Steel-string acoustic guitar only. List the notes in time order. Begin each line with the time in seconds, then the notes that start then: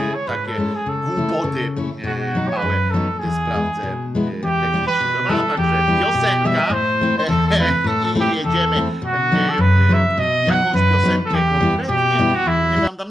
Already playing: C#3
0.00 G#3 C#4 E4
0.27 G#2
0.58 G#3 C#4 E4
0.86 C#3
1.17 A3 C#4 E4
1.44 C#3
1.76 A3 C#4 E4
2.04 B2
2.35 F#3 B3 D#4
2.62 F#2
2.94 F#3 B3 D#4
3.23 E2
3.54 G#3 B3 E4
3.83 B2
4.15 G#3 B3 E4
4.43 E2
4.74 G3 B3 E4
5.00 B2
5.29 G3 B3 E4
5.57 E2
5.88 G3 B3 E4
6.14 B2
6.45 G3 B3 E4
6.70 A2
7.01 A3 C4 E4
7.29 E2
7.58 A3 C4 E4
7.84 A2
8.15 A3 C4 E4
8.44 E2
8.76 A3 C4 E4
9.02 B2
9.32 F#3 B3 D#4
9.58 F#2
9.89 F#3 B3 D#4
10.17 B2
10.47 F#3 B3 D#4
10.74 F#2
11.04 F#3 B3 D#4
11.30 E2
11.60 G3 B3 E4
11.89 B2
12.19 G3 B3 E4
12.46 E2
12.76 G3 B3 E4